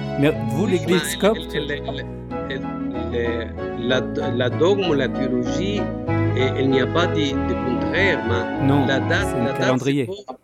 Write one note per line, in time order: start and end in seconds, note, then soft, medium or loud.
0.00 0.33 C#2 medium
0.00 0.33 C#3 medium
0.00 0.33 G#3 medium
0.00 0.33 E4 medium
0.00 0.35 E5 medium
0.00 0.21 F#5 medium
0.22 0.37 E5 medium
0.36 1.01 A1 medium
0.36 1.02 A2 medium
0.36 1.01 A3 medium
0.36 1.01 F#4 soft
0.36 1.01 C#5 medium
0.36 0.68 G#5 medium
0.68 1.01 F#5 medium
1.00 2.08 B1 soft
1.00 2.09 B2 soft
1.00 1.65 G#3 soft
1.00 1.66 E4 soft
1.00 1.97 G#4 soft
1.00 1.96 B4 medium
1.66 2.11 F#3 soft
1.66 2.11 D#4 soft
2.30 2.87 E2 medium
2.30 2.45 E3 medium
2.30 3.54 G#3 medium
2.30 2.39 B3 medium
2.30 3.54 B3 medium
2.30 2.75 C#4 medium
2.30 2.46 B4 soft
2.30 2.45 E5 medium
2.30 2.40 E5 soft
2.30 2.38 G#5 medium
2.62 2.77 E3 soft
2.62 2.71 B3 soft
2.62 2.76 B4 soft
2.62 2.77 E5 medium
2.62 2.71 E5 soft
2.62 2.70 G#5 soft
2.80 2.86 C#4 medium
2.94 3.50 E2 medium
2.94 3.08 E3 soft
2.94 3.03 B3 medium
2.94 3.01 D#4 medium
2.94 3.08 B4 soft
2.94 3.02 E5 medium
2.94 3.09 E5 medium
2.94 3.02 G#5 medium
2.94 3.01 G#5 medium
3.11 3.17 F#4 medium
3.25 3.39 E3 soft
3.25 3.34 B3 medium
3.25 3.34 E4 medium
3.25 3.40 B4 soft
3.25 3.34 E5 soft
3.25 3.41 E5 medium
3.25 3.32 G#5 soft
3.25 3.34 G#5 medium
3.57 4.13 A1 medium
3.57 3.72 F#3 medium
3.57 4.81 A3 medium
3.57 4.81 C#4 medium
3.57 3.67 C#4 medium
3.57 3.88 F#4 medium
3.57 3.71 A4 medium
3.57 3.66 C#5 medium
3.57 3.73 C#5 medium
3.57 3.64 F#5 medium
3.57 3.65 F#5 medium
3.88 4.03 F#3 medium
3.88 3.98 C#4 soft
3.88 3.97 G#4 medium
3.88 4.02 A4 medium
3.88 3.97 C#5 soft
3.88 4.03 C#5 medium
3.88 3.96 F#5 medium
3.88 3.97 F#5 medium
4.20 4.76 A1 medium
4.20 4.34 F#3 soft
4.20 4.29 C#4 soft
4.20 4.34 A4 medium
4.20 4.29 A4 medium
4.20 4.29 C#5 medium
4.20 4.35 C#5 medium
4.20 4.28 F#5 medium
4.51 4.65 F#3 medium
4.51 4.62 C#4 medium
4.51 4.58 E4 medium
4.51 4.65 A4 medium
4.51 4.66 C#5 medium
4.51 4.60 C#5 medium
4.51 4.59 F#5 medium
4.51 4.59 F#5 soft
4.69 4.84 C#4 medium
4.81 5.38 A1 medium
4.81 4.96 F#3 medium
4.81 5.29 A3 medium
4.81 7.29 B3 medium
4.81 4.92 B3 medium
4.81 6.06 D#4 medium
4.81 4.96 B4 medium
4.81 4.96 D#5 medium
4.81 4.92 D#5 medium
4.81 4.90 F#5 medium
4.81 4.91 F#5 medium
5.13 5.28 F#3 medium
5.13 5.23 B3 medium
5.13 5.27 B4 medium
5.13 5.27 D#5 medium
5.13 5.23 D#5 medium
5.13 5.21 F#5 medium
5.13 5.23 F#5 medium
5.31 5.37 B3 medium
5.45 6.01 A1 medium
5.45 5.60 F#3 medium
5.45 5.55 B3 medium
5.45 5.54 C#4 medium
5.45 5.59 B4 medium
5.45 5.60 D#5 medium
5.45 5.54 D#5 medium
5.45 5.53 F#5 medium
5.45 5.54 F#5 medium
5.76 5.90 F#3 medium
5.76 5.86 B3 medium
5.76 5.85 D#4 medium
5.76 5.91 B4 medium
5.76 5.84 D#5 medium
5.76 5.91 D#5 medium
5.76 5.84 F#5 medium
5.76 5.85 F#5 medium
6.07 6.63 G#1 medium
6.07 6.98 G#2 medium
6.07 6.21 E3 medium
6.07 6.16 B3 medium
6.07 7.30 E4 medium
6.07 6.24 E4 loud
6.07 6.22 B4 medium
6.07 6.15 E5 medium
6.07 6.22 E5 medium
6.07 6.16 G#5 medium
6.07 6.15 G#5 medium
6.25 6.40 G#4 medium
6.38 6.53 E3 medium
6.38 6.48 B3 medium
6.38 6.71 F#4 medium
6.38 6.54 B4 medium
6.38 6.47 E5 medium
6.38 6.54 E5 medium
6.38 6.46 G#5 medium
6.38 6.48 G#5 medium
6.69 7.25 G#1 medium
6.69 6.83 E3 medium
6.69 6.79 B3 medium
6.69 7.31 G#4 loud
6.69 6.84 B4 medium
6.69 6.78 E5 medium
6.69 6.85 E5 medium
6.69 6.78 G#5 medium
6.69 6.77 G#5 medium
7.00 7.15 E3 medium
7.00 7.10 B3 medium
7.00 7.16 B4 medium
7.00 7.08 E5 medium
7.00 7.15 E5 medium
7.00 7.09 G#5 medium
7.30 7.61 E1 medium
7.30 7.94 E3 medium
7.30 7.93 G#3 medium
7.30 7.78 C#4 medium
7.30 8.54 C#4 medium
7.30 7.90 E4 medium
7.30 7.90 C#5 medium
7.30 7.91 C#5 medium
7.30 7.90 E5 medium
7.30 7.90 G#5 medium
7.30 7.91 G#5 medium
7.63 7.94 E2 medium
7.79 7.95 D#4 medium
7.92 8.03 F#1 medium
7.92 8.54 C#3 medium
7.92 8.55 A3 medium
7.92 8.55 C#4 medium
7.92 8.25 E4 medium
7.92 8.60 C#5 medium
7.92 9.15 F#5 medium
7.92 8.54 F#5 medium
7.92 8.56 A5 medium
7.92 8.59 A5 medium
8.25 8.33 F#2 medium
8.25 8.56 F#4 medium
8.54 8.86 G#1 medium
8.54 9.19 D#3 medium
8.54 9.17 F#3 medium
8.54 9.17 C4 medium
8.54 9.19 C4 medium
8.54 9.02 D#4 medium
8.54 9.16 F#5 medium
8.54 9.17 G#5 medium
8.54 9.19 G#5 medium
8.59 9.22 C5 medium
8.87 9.18 G#2 medium
9.04 9.19 E4 medium
9.17 9.26 C#2 medium
9.17 9.76 C#3 medium
9.17 9.65 E3 medium
9.17 9.76 C#4 medium
9.17 9.50 F#4 medium
9.17 9.76 C#5 medium
9.17 9.76 E5 medium
9.17 9.76 G#5 medium
9.50 9.76 C#3 medium
9.50 9.56 G#4 medium
9.67 9.73 B4 medium